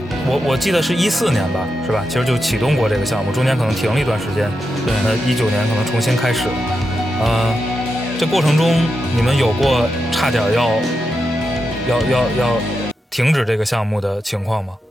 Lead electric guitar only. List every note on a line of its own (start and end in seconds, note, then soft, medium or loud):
0.12 0.42 B4 medium
0.44 1.31 C#5 medium
1.31 2.19 D#5 medium
2.19 2.48 E5 medium
2.49 3.41 D#5 loud
3.38 4.24 A#4 medium
4.89 5.19 B4 loud
5.19 6.11 C#5 loud
6.11 6.40 D#5 loud
6.40 6.69 F#5 loud
6.71 6.97 F#5 loud
6.98 8.12 F#5 loud
9.64 9.94 B4 medium
9.93 10.53 C#5 loud
10.54 11.12 D#5 loud
11.12 11.72 E5 loud
11.72 12.87 D#5 loud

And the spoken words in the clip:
我我记得是一四年吧，是吧？其实就启动过这个项目，中间可能停了一段时间，对，那一九年可能重新开始，呃，这过程中你们有过差点要要要要停止这个项目的情况吗？